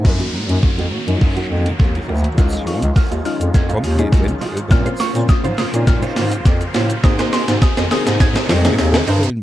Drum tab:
CC |x---------------|----------------|----------------|----------------|
HH |-x-x-x-x-x-x-x-x|-xox-xox-xox-xox|-xox-xox-xox-xox|-xox-xox-xox-xox|
SH |----------------|xxxxxxxxxxxxxxxx|xxxxxxxxxxxxxxxx|xxxxxxxxxxxxxxxx|
SD |o---o---o---o---|o---o---o---o---|o-o-o-o-o-o-o-o-|oooooooooooooo--|
BD |o---o---o---o---|o---o---o---o---|o---o---o---o---|o---o---o-------|